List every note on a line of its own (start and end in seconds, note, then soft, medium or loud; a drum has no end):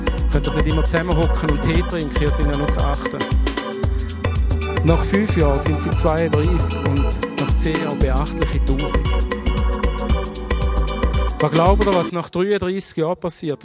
0.00 1.73 G#3 medium
0.00 1.73 B3 medium
0.00 1.73 F#4 medium
0.07 0.31 G#1 loud
0.07 0.18 A#4 medium
0.07 0.18 B4 medium
0.07 0.18 C#5 medium
0.07 0.18 F#5 medium
0.07 cross-stick loud
0.07 shaker medium
0.18 kick loud
0.18 shaker medium
0.33 0.57 F#1 medium
0.33 shaker medium
0.44 0.59 A#4 medium
0.44 0.59 B4 medium
0.44 0.59 C#5 medium
0.44 0.59 F#5 medium
0.44 shaker loud
0.59 0.72 G#1 medium
0.59 cross-stick loud
0.59 shaker medium
0.70 1.08 B1 medium
0.70 0.85 A#4 medium
0.70 0.85 B4 medium
0.70 0.85 C#5 medium
0.70 0.85 F#5 loud
0.70 kick loud
0.70 shaker medium
0.85 shaker medium
0.96 cross-stick loud
0.96 shaker loud
1.11 1.45 G#1 medium
1.11 1.46 A#4 medium
1.11 1.46 B4 medium
1.11 1.46 C#5 medium
1.11 1.46 F#5 medium
1.11 shaker medium
1.23 kick loud
1.23 shaker medium
1.38 shaker medium
1.48 1.72 G#1 medium
1.48 1.73 A#4 medium
1.48 1.73 B4 medium
1.48 1.73 C#5 medium
1.48 1.73 F#5 medium
1.48 cross-stick loud
1.48 shaker medium
1.63 shaker medium
1.74 2.12 A1 loud
1.74 3.81 A3 medium
1.74 3.81 C4 medium
1.74 5.88 G4 medium
1.74 1.89 B4 loud
1.74 1.90 C5 medium
1.74 1.90 D5 medium
1.74 1.90 G5 loud
1.74 kick loud
1.74 shaker medium
1.90 shaker medium
2.00 shaker medium
2.15 2.39 A1 loud
2.15 2.50 B4 medium
2.15 2.50 C5 medium
2.15 2.50 D5 medium
2.15 2.50 G5 medium
2.15 cross-stick loud
2.15 shaker medium
2.27 kick loud
2.27 shaker medium
2.42 2.66 G#1 loud
2.42 shaker medium
2.53 2.77 B4 medium
2.53 2.77 C5 medium
2.53 2.77 D5 medium
2.53 2.77 G5 medium
2.53 shaker loud
2.68 3.02 A1 medium
2.68 cross-stick loud
2.68 shaker medium
2.79 2.94 B4 medium
2.79 2.94 C5 medium
2.79 2.94 D5 medium
2.79 2.94 G5 loud
2.79 kick loud
2.79 shaker medium
2.94 shaker medium
3.05 cross-stick medium
3.05 shaker loud
3.20 3.31 B4 medium
3.20 3.31 C5 medium
3.20 3.31 D5 medium
3.20 3.31 G5 medium
3.20 snare medium
3.20 shaker medium
3.31 kick loud
3.31 shaker medium
3.46 snare medium
3.46 shaker medium
3.57 3.72 B4 medium
3.57 3.72 C5 medium
3.57 3.72 D5 medium
3.57 3.72 G5 medium
3.57 snare medium
3.57 shaker medium
3.72 shaker medium
3.83 4.21 E2 loud
3.83 5.90 E3 medium
3.83 7.97 A3 medium
3.83 5.90 D4 medium
3.83 5.90 F#5 medium
3.83 kick loud
3.83 shaker medium
3.99 shaker medium
4.09 shaker medium
4.24 4.48 E2 loud
4.24 4.35 G4 medium
4.24 4.35 A4 medium
4.24 4.35 D5 medium
4.24 4.36 F#5 medium
4.24 cross-stick medium
4.24 shaker medium
4.35 kick loud
4.35 shaker medium
4.50 4.74 D#2 medium
4.50 shaker medium
4.61 4.76 G4 medium
4.61 4.77 A4 medium
4.61 4.77 D5 medium
4.61 4.77 F#5 medium
4.61 shaker loud
4.77 4.89 E2 medium
4.77 cross-stick loud
4.77 shaker medium
4.87 5.25 F#2 loud
4.87 5.03 G4 medium
4.87 5.03 A4 medium
4.87 5.03 D5 medium
4.87 5.03 F#5 loud
4.87 kick loud
4.87 shaker medium
5.02 shaker medium
5.13 cross-stick loud
5.13 shaker loud
5.29 5.62 E2 loud
5.29 5.63 G4 medium
5.29 5.63 A4 medium
5.29 5.63 D5 medium
5.29 5.64 F#5 medium
5.29 shaker medium
5.40 kick loud
5.40 shaker medium
5.55 shaker soft
5.66 5.90 E2 medium
5.66 5.90 G4 medium
5.66 5.90 A4 medium
5.66 5.90 D5 medium
5.66 5.91 F#5 medium
5.66 cross-stick medium
5.66 shaker medium
5.81 shaker medium
5.92 6.29 F#2 loud
5.92 7.99 F#3 medium
5.92 7.99 C#4 medium
5.92 7.99 E4 medium
5.92 6.07 G#4 loud
5.92 6.07 A4 medium
5.92 7.99 B4 medium
5.92 6.07 B4 medium
5.92 6.07 E5 loud
5.92 7.99 G#5 medium
5.92 kick loud
5.92 shaker medium
6.08 shaker medium
6.18 shaker medium
6.33 6.57 F#2 loud
6.33 6.68 G#4 medium
6.33 6.68 A4 medium
6.33 6.68 B4 medium
6.33 6.68 E5 medium
6.33 cross-stick medium
6.33 shaker medium
6.44 kick loud
6.44 shaker medium
6.59 6.83 E2 loud
6.59 shaker medium
6.70 6.95 G#4 medium
6.70 6.95 A4 medium
6.70 6.95 B4 medium
6.70 6.95 E5 medium
6.70 shaker loud
6.85 7.19 F#2 medium
6.85 cross-stick loud
6.85 shaker medium
6.96 7.11 G#4 medium
6.96 7.11 A4 medium
6.96 7.11 B4 medium
6.96 7.12 E5 loud
6.96 kick loud
6.96 shaker medium
7.11 shaker medium
7.22 cross-stick loud
7.22 shaker loud
7.37 7.48 G#4 medium
7.37 7.48 A4 medium
7.37 7.49 B4 medium
7.37 7.49 E5 medium
7.37 snare medium
7.37 shaker medium
7.49 kick loud
7.49 shaker medium
7.64 shaker medium
7.74 7.90 G#4 medium
7.74 7.90 A4 medium
7.74 7.90 B4 medium
7.74 7.90 E5 medium
7.74 snare medium
7.74 open hi-hat medium
7.74 shaker loud
7.90 shaker medium
8.01 8.38 G#1 loud
8.01 10.07 G#3 medium
8.01 10.07 B3 medium
8.01 10.07 F#4 medium
8.01 kick loud
8.01 shaker medium
8.16 shaker medium
8.26 shaker medium
8.41 8.66 G#1 loud
8.41 8.53 F#4 medium
8.41 8.53 A#4 medium
8.41 8.53 B4 medium
8.41 8.53 C#5 medium
8.41 cross-stick loud
8.41 shaker medium
8.53 kick loud
8.53 shaker medium
8.68 8.92 F#1 loud
8.68 shaker medium
8.79 8.94 F#4 medium
8.79 8.94 A#4 medium
8.79 8.94 B4 medium
8.79 8.94 C#5 medium
8.79 shaker loud
8.94 9.07 G#1 medium
8.94 cross-stick loud
8.94 shaker medium
9.05 9.42 B1 medium
9.05 9.20 F#4 medium
9.05 9.20 A#4 medium
9.05 9.20 B4 medium
9.05 9.20 C#5 loud
9.05 kick loud
9.05 shaker medium
9.20 shaker medium
9.31 cross-stick loud
9.31 shaker loud
9.46 9.80 G#1 medium
9.46 9.81 F#4 medium
9.46 9.81 A#4 medium
9.46 9.81 B4 medium
9.46 9.81 C#5 medium
9.46 shaker medium
9.57 kick loud
9.57 shaker medium
9.72 shaker soft
9.83 10.07 G#1 medium
9.83 10.08 F#4 medium
9.83 10.08 A#4 medium
9.83 10.08 B4 medium
9.83 10.08 C#5 medium
9.83 cross-stick medium
9.83 shaker loud
9.98 shaker medium
10.09 10.47 A1 loud
10.09 12.10 A3 medium
10.09 12.10 C4 medium
10.09 12.10 E4 medium
10.09 10.24 G4 loud
10.09 10.24 B4 medium
10.09 10.24 C5 medium
10.09 10.25 D5 loud
10.09 kick loud
10.09 shaker medium
10.25 shaker medium
10.35 shaker medium
10.50 10.74 A1 loud
10.50 10.85 G4 medium
10.50 10.85 B4 medium
10.50 10.85 C5 medium
10.50 10.85 D5 medium
10.50 cross-stick loud
10.50 shaker medium
10.62 kick loud
10.62 shaker medium
10.77 11.00 G#1 medium
10.77 shaker medium
10.87 11.12 G4 medium
10.87 11.12 B4 medium
10.87 11.12 C5 medium
10.87 11.12 D5 medium
10.87 shaker loud
11.03 11.36 A1 medium
11.03 cross-stick medium
11.03 shaker medium
11.14 11.29 G4 loud
11.14 11.29 B4 medium
11.14 11.29 C5 medium
11.14 11.29 D5 loud
11.14 kick loud
11.14 shaker medium
11.29 shaker medium
11.40 cross-stick loud
11.40 shaker medium
11.55 11.66 G4 medium
11.55 11.66 B4 medium
11.55 11.66 C5 medium
11.55 11.66 D5 medium
11.55 snare medium
11.55 shaker medium
11.66 kick loud
11.66 shaker medium
11.81 snare medium
11.81 shaker soft
11.92 12.07 G4 medium
11.92 12.07 B4 medium
11.92 12.07 C5 medium
11.92 12.07 D5 medium
11.92 snare medium
11.92 shaker medium
12.07 shaker medium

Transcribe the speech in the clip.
Ihr könnt doch nicht immer zusammenhocken und Tee trinken, ihr seid ja nur das achte. Nach fünf Jahren sind sie 32 und nach zehn Jahren beachtliche 1000. Was glaubt ihr, was nach 33 Jahren passiert?